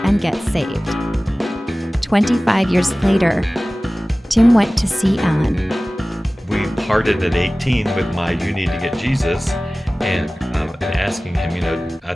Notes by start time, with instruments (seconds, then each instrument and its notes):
0.07 slap bass E2, muted hollow-body jazz guitar stroke, kick, closed hi-hat
0.19 muted hollow-body jazz guitar stroke, closed hi-hat
0.33 muted hollow-body jazz guitar stroke, muted slap bass stroke, snare
0.46 slap bass C#2, kick, closed hi-hat
0.60 hollow-body jazz guitar C#4 G4 B4, closed hi-hat
0.74 slap bass G#1, muted hollow-body jazz guitar stroke, closed hi-hat
0.86 slap bass A1, hollow-body jazz guitar C#4 G4 B4, closed hi-hat
1.00 closed hi-hat
1.14 kick, closed hi-hat
1.26 slap bass C#2, muted hollow-body jazz guitar stroke, kick, closed hi-hat
1.40 hollow-body jazz guitar C#4 G4 B4, snare
1.55 muted slap bass stroke
1.67 slap bass E2, muted hollow-body jazz guitar stroke, open hi-hat
1.80 muted hollow-body jazz guitar stroke, closed hi-hat
1.93 muted hollow-body jazz guitar stroke, kick, closed hi-hat
2.08 muted hollow-body jazz guitar stroke, muted slap bass stroke, closed hi-hat
2.21 slap bass E2, hollow-body jazz guitar C#4 G4 B4, closed hi-hat
2.33 muted hollow-body jazz guitar stroke, closed hi-hat
2.47 muted hollow-body jazz guitar stroke, snare
2.61 slap bass A1, closed hi-hat
2.75 slap bass C2, hollow-body jazz guitar C#4 G4 B4, closed hi-hat
2.89 slap bass C#2, muted hollow-body jazz guitar stroke, snare, closed hi-hat
3.02 slap bass D2, hollow-body jazz guitar C4 F#4 B4, kick, closed hi-hat
3.16 closed hi-hat
3.31 closed hi-hat
3.43 slap bass E2, muted hollow-body jazz guitar stroke, kick, closed hi-hat
3.56 hollow-body jazz guitar C4 F#4 B4, snare
3.69 muted slap bass stroke, closed hi-hat
3.83 slap bass A1, muted hollow-body jazz guitar stroke, open hi-hat
3.96 muted hollow-body jazz guitar stroke, closed hi-hat
4.09 muted hollow-body jazz guitar stroke, kick, closed hi-hat
4.24 muted slap bass stroke, muted hollow-body jazz guitar stroke, closed hi-hat
4.37 slap bass A1, hollow-body jazz guitar C4 F#4 B4, kick, closed hi-hat
4.50 muted hollow-body jazz guitar stroke, closed hi-hat
4.63 muted hollow-body jazz guitar stroke, muted slap bass stroke, snare
4.77 slap bass F#1, kick, closed hi-hat
4.90 hollow-body jazz guitar C4 F#4 B4, closed hi-hat
5.04 slap bass C#2, muted hollow-body jazz guitar stroke, snare, closed hi-hat
5.17 slap bass D2, hollow-body jazz guitar C4 F#4 B4, closed hi-hat
5.30 closed hi-hat
5.44 kick, closed hi-hat
5.57 slap bass F#2, muted hollow-body jazz guitar stroke, kick, closed hi-hat
5.70 hollow-body jazz guitar C4 F#4 B4, snare
5.84 muted slap bass stroke, closed hi-hat
5.98 slap bass A1, muted hollow-body jazz guitar stroke, open hi-hat
6.11 muted hollow-body jazz guitar stroke, closed hi-hat
6.25 muted hollow-body jazz guitar stroke, kick, closed hi-hat
6.38 muted hollow-body jazz guitar stroke, muted slap bass stroke, closed hi-hat
6.51 slap bass A1, hollow-body jazz guitar C4 F#4 B4, closed hi-hat
6.64 muted hollow-body jazz guitar stroke, closed hi-hat
6.78 muted hollow-body jazz guitar stroke, snare
6.93 slap bass E1
7.04 slap bass D2, hollow-body jazz guitar C4 F#4 B4, closed hi-hat
7.18 slap bass D#2, muted hollow-body jazz guitar stroke, closed hi-hat
7.31 slap bass E1, hollow-body jazz guitar G4 D5 F#5, kick, closed hi-hat
7.46 closed hi-hat
7.60 closed hi-hat
7.72 slap bass G1, muted hollow-body jazz guitar stroke, kick, closed hi-hat
7.86 hollow-body jazz guitar G4 D5 F#5, snare
7.99 slap bass A1, closed hi-hat
8.12 muted hollow-body jazz guitar stroke, closed hi-hat
8.26 slap bass B1, muted hollow-body jazz guitar stroke, closed hi-hat
8.40 slap bass E2, muted hollow-body jazz guitar stroke, closed hi-hat
8.54 muted hollow-body jazz guitar stroke
8.66 slap bass E2, hollow-body jazz guitar G4 D5 F#5, kick, closed hi-hat
8.79 hollow-body jazz guitar G4 D5 F#5, closed hi-hat
8.93 muted slap bass stroke, muted hollow-body jazz guitar stroke, snare
9.06 slap bass E1
9.20 hollow-body jazz guitar G4 D5 F#5, kick, closed hi-hat
9.33 slap bass D#1, muted hollow-body jazz guitar stroke, closed hi-hat
9.47 slap bass E1, hollow-body jazz guitar G4 D5 F#5, kick, closed hi-hat
9.74 closed hi-hat
9.87 slap bass E1, muted hollow-body jazz guitar stroke, kick, closed hi-hat
10.01 hollow-body jazz guitar G4 D5 F#5, snare
10.14 slap bass D2, closed hi-hat
10.28 muted hollow-body jazz guitar stroke, closed hi-hat
10.40 slap bass B1, muted hollow-body jazz guitar stroke, closed hi-hat
10.54 slap bass D2, muted hollow-body jazz guitar stroke, kick, closed hi-hat
10.68 muted hollow-body jazz guitar stroke, closed hi-hat
10.81 slap bass E2, hollow-body jazz guitar G4 D5 F#5, closed hi-hat
10.94 muted hollow-body jazz guitar stroke, kick, closed hi-hat
11.08 muted hollow-body jazz guitar stroke, snare
11.35 hollow-body jazz guitar G4 D5 F#5, kick, closed hi-hat
11.49 muted hollow-body jazz guitar stroke, snare, closed hi-hat
11.61 slap bass E2, hollow-body jazz guitar G4 D5 F#5, kick, closed hi-hat
11.76 closed hi-hat
11.89 closed hi-hat